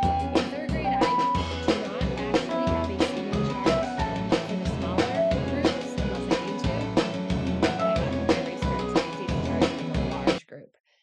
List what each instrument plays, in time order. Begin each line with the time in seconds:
Already playing: clean electric guitar G5
0.03 upright bass E2, steel-string acoustic guitar E3 B3 C#4 G#4, kick, closed hi-hat
0.19 steel-string acoustic guitar B3 C#4 G#4, closed hi-hat
0.35 steel-string acoustic guitar E3 B3 C#4 G#4, snare, closed hi-hat
0.53 steel-string acoustic guitar B3 C#4 G#4, muted upright bass stroke
0.69 upright bass B1, steel-string acoustic guitar E3 B3 C#4 G#4, kick, closed hi-hat
0.85 steel-string acoustic guitar B3 C#4 G#4, clean electric guitar G5
1.01 steel-string acoustic guitar E3 B3 C#4 G#4, clean electric guitar B5, snare, closed hi-hat
1.18 steel-string acoustic guitar B3 C#4 G#4, muted upright bass stroke, snare
1.34 upright bass E2, steel-string acoustic guitar E3 B3 C#4 G#4, kick, crash
1.51 steel-string acoustic guitar B3 C#4 G#4, clean electric guitar B4, ride
1.68 steel-string acoustic guitar E3 B3 C#4 G#4, snare, ride
1.84 steel-string acoustic guitar B3 C#4 G#4, muted upright bass stroke, ride
2.01 upright bass B1, steel-string acoustic guitar E3 B3 C#4 G#4, kick, ride
2.17 steel-string acoustic guitar B3 C#4 G#4, clean electric guitar G#4, ride
2.34 steel-string acoustic guitar E3 B3 C#4 G#4, clean electric guitar F#4, snare, ride
2.49 steel-string acoustic guitar B3 C#4 G#4, clean electric guitar E4, muted upright bass stroke, ride
2.66 upright bass E2, steel-string acoustic guitar E3 B3 C#4 G#4, kick, ride
2.83 steel-string acoustic guitar B3 C#4 G#4, ride
2.99 steel-string acoustic guitar E3 B3 C#4 G#4, snare, ride
3.15 steel-string acoustic guitar B3 C#4 G#4, clean electric guitar F#4, muted upright bass stroke, ride
3.31 upright bass C#2, steel-string acoustic guitar E3 B3 C#4 G#4, clean electric guitar G#4, kick, ride
3.47 steel-string acoustic guitar B3 C#4 G#4, clean electric guitar B4, muted upright bass stroke, ride
3.64 upright bass B1, steel-string acoustic guitar E3 B3 C#4 G#4, clean electric guitar E5, snare, ride
3.81 steel-string acoustic guitar B3 C#4 G#4, clean electric guitar F#5, ride
3.97 upright bass A1, steel-string acoustic guitar A2 E3 F#3 A3 C#4 A4, clean electric guitar A5, kick, ride
4.13 steel-string acoustic guitar F#3 A3 C#4 A4, ride
4.29 steel-string acoustic guitar A2 E3 F#3 A3 C#4 A4, snare, ride
4.46 steel-string acoustic guitar F#3 A3 C#4 A4, muted upright bass stroke, ride
4.62 upright bass E1, steel-string acoustic guitar F#3 A3 C#4 A4, kick, ride
4.80 steel-string acoustic guitar F#3 A3 C#4 A4, ride
4.98 steel-string acoustic guitar A2 E3 F#3 A3 C#4 A4, clean electric guitar F#5, snare, ride
5.14 steel-string acoustic guitar F#3 A3 C#4 A4, clean electric guitar E5, muted upright bass stroke, ride
5.30 upright bass E1, steel-string acoustic guitar E3 G#3 B3 C#4 G#4, clean electric guitar C#5, kick, ride
5.46 steel-string acoustic guitar B3 C#4 G#4, ride
5.63 steel-string acoustic guitar E3 G#3 B3 C#4 G#4, snare, ride
5.80 steel-string acoustic guitar B3 C#4 G#4, clean electric guitar B4, muted upright bass stroke, ride
5.97 upright bass B1, steel-string acoustic guitar G#3 B3 C#4 G#4, clean electric guitar B4, kick, ride
6.13 steel-string acoustic guitar B3 C#4 G#4, clean electric guitar G#4, ride
6.30 steel-string acoustic guitar E3 G#3 B3 C#4 G#4, clean electric guitar B4, snare, ride
6.47 steel-string acoustic guitar B3 C#4 G#4, muted upright bass stroke, ride
6.64 upright bass A1, steel-string acoustic guitar A2 E3 F#3 A3 C#4 A4, kick, ride
6.79 steel-string acoustic guitar F#3 A3 C#4 A4, ride
6.96 steel-string acoustic guitar A2 E3 F#3 A3 C#4 A4, snare, ride
7.12 steel-string acoustic guitar F#3 A3 C#4 A4, muted upright bass stroke, ride
7.28 upright bass E1, steel-string acoustic guitar F#3 A3 C#4 A4, kick, ride
7.45 steel-string acoustic guitar F#3 A3 C#4 A4, ride
7.62 steel-string acoustic guitar A2 E3 F#3 A3 C#4 A4, clean electric guitar F#5, snare, ride
7.79 steel-string acoustic guitar F#3 A3 C#4 A4, clean electric guitar E5, muted upright bass stroke, ride
7.95 upright bass E1, steel-string acoustic guitar E3 B3 C#4 G#4, clean electric guitar C#5, kick, ride
8.12 steel-string acoustic guitar B3 C#4 G#4, ride
8.28 steel-string acoustic guitar E3 B3 C#4 G#4, snare, ride
8.45 steel-string acoustic guitar B3 C#4 G#4, clean electric guitar B4, muted upright bass stroke, ride
8.62 upright bass B1, steel-string acoustic guitar E3 B3 C#4 G#4, clean electric guitar B4, kick, ride
8.78 steel-string acoustic guitar B3 C#4 G#4, clean electric guitar G#4, ride
8.95 steel-string acoustic guitar E3 B3 C#4 G#4, clean electric guitar B4, snare, ride
9.11 steel-string acoustic guitar B3 C#4 G#4, muted upright bass stroke, ride
9.28 upright bass E1, steel-string acoustic guitar E3 B3 C#4 G#4, kick, ride
9.44 steel-string acoustic guitar B3 C#4 G#4, ride
9.60 steel-string acoustic guitar E3 B3 C#4 G#4, snare, ride
9.78 steel-string acoustic guitar B3 C#4 G#4, muted upright bass stroke, ride
9.94 upright bass B1, steel-string acoustic guitar E3 B3 C#4 G#4, kick, ride
10.11 steel-string acoustic guitar B3 C#4 G#4, ride
10.27 steel-string acoustic guitar E3 B3 C#4 G#4, snare, ride